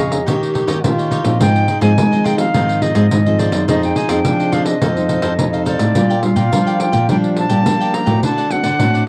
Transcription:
Already playing: F2 C#3 G#4 C#5 D#5
0.00 F5
0.11 C#5 F5 A#5, pandeiro
0.26 D#3 A#3 C#4 D#4 G4 C#5 D#5, pandeiro
0.43 pandeiro
0.54 D#4 G4 C#5 D#5, pandeiro
0.67 D#3 A#3 C#4 D#4 G4 C#5 D#5, pandeiro
0.84 A#2 D#3 A#3 C#4 F4 G4, pandeiro
0.98 G4 C#5 D#5, pandeiro
1.11 D#4 G4 C#5 D#5, pandeiro
1.24 A#2 F3 C4 D#4, pandeiro
1.40 G#2 D#4 F4 G#4 C5 D#5 G5, pandeiro
1.56 pandeiro
1.68 F4 G#4 C5 D#5, pandeiro
1.81 G#2 F3 C4 D#4 F4 G#4 C5 D#5 G#5, pandeiro
1.98 D#3 G#3, pandeiro
2.12 F3 C4 D#4 G#4 C5 D#5, pandeiro
2.24 F4 G#4 C5 D#5 G5, pandeiro
2.38 F3 C4 D#4 G#4 C5 D#5 F5, pandeiro
2.54 G#2 D#3 F3 C4 D#4 F4 G#4 C5 D#5, pandeiro
2.69 pandeiro
2.82 F3 C4 D#4 F4 G#4 C5 D#5, pandeiro
2.95 G#2 F4 G#4 C5 D#5, pandeiro
3.11 G#2 D#3, pandeiro
3.26 F3 C4 D#4 G#4 C5 D#5, pandeiro
3.39 F4 G#4 C5 D5 D#5, pandeiro
3.52 F#2 C4 D#4 G#4, pandeiro
3.68 F2 F3 D#4 F4 G#4 C5 D#5, pandeiro
3.83 C4 D#4 G#4 G5, pandeiro
3.95 F4 G#4 C5 D#5 G#5, pandeiro
4.09 F2 C4 D#4 F4 G#4 C5 D#5 G5, pandeiro
4.25 C3 F3 D4, pandeiro
4.40 G#4 C5 D#5, pandeiro
4.52 C4 D#4 F4 G#4 C5 D#5 F5, pandeiro
4.65 G#4 C5 D#5, pandeiro
4.81 F2 F3 C4 D#4 A4 C5 F5, pandeiro
4.97 C4 D#4 A4, pandeiro
5.08 D#4 A4 C5 F5, pandeiro
5.22 F2 C4 D#4 A4 C5 F5, pandeiro
5.38 F2 C3 D#4, pandeiro
5.53 A4 C5 F5, pandeiro
5.65 C4 D#4 A4 C5 D5 F5, pandeiro
5.79 A2, pandeiro
5.95 A#2 G3 D4 F4 A#4 D5 G5, pandeiro
6.10 A#4 D5 G5, pandeiro
6.23 G3 D4 F4 F5, muted cavaquinho stroke, pandeiro
6.36 A#2 A#4 D5 G5, pandeiro
6.52 F3 G3 D4 F4 A#4 D5 G5, pandeiro
6.66 A#4 D5 G5, pandeiro
6.80 G5, pandeiro
6.92 A#2 A#4 D5 G5, pandeiro
7.09 A#2 F3 G3 D4 F4 A#4 D5 G5, pandeiro
7.24 pandeiro
7.36 A5, muted cavaquinho stroke, pandeiro
7.49 A#2 G3 D4 F4 A#4 D5 G5, pandeiro
7.66 F3 A#3, pandeiro
7.80 A#4 D5 G5, pandeiro
7.93 D4 A#4 D5 G5 A#5, pandeiro
8.06 A2 A3 C4 F#4 A#4 D5 G5, pandeiro
8.23 D3 D4 C5 D5 F#5 A5, pandeiro
8.37 C5 D5 F#5, pandeiro
8.50 A3 C4 F#4 F#5, muted cavaquinho stroke, pandeiro
8.63 D3 C5 D5 F#5, pandeiro
8.79 A2 A3 C4 D4 F#4 C5 D5 F#5, pandeiro
8.94 C5 D5 F#5, pandeiro

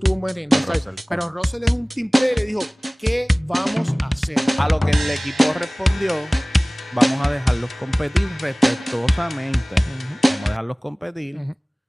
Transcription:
0.05 kick, closed hi-hat
0.28 closed hi-hat
0.51 snare, closed hi-hat
0.74 kick, closed hi-hat
0.97 closed hi-hat
1.21 closed hi-hat
1.44 kick, closed hi-hat
1.67 kick, closed hi-hat
1.90 closed hi-hat
2.13 snare, closed hi-hat
2.37 kick, closed hi-hat
2.60 snare, closed hi-hat
2.83 snare, closed hi-hat
3.06 kick, closed hi-hat
3.29 kick, closed hi-hat
3.54 snare
3.66 snare
3.76 high tom
3.88 mid tom
4.00 kick
4.12 kick
4.23 kick
4.36 snare
4.48 snare
4.58 floor tom
4.70 kick
4.82 floor tom
4.93 kick, crash
5.16 ride
5.39 snare, ride
5.63 ride
5.86 kick, ride
6.09 ride
6.32 kick, snare, ride
6.55 kick, ride
6.78 ride
7.01 snare, ride
7.24 kick, ride
7.47 kick, ride
7.70 ride
7.93 kick, ride
8.16 kick, ride
8.39 ride
8.62 snare, ride
8.86 snare, ride
9.08 kick, ride
9.31 ride
9.53 kick, ride
9.77 kick, ride
10.00 ride
10.23 snare, ride
10.46 kick, ride

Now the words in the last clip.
tuvo un buen restart. Russell, pero. Russell es un team player y le dijo, ¿qué vamos a hacer? A lo que el equipo respondió, vamos a dejarlos competir respetuosamente. Vamos a dejarlos competir.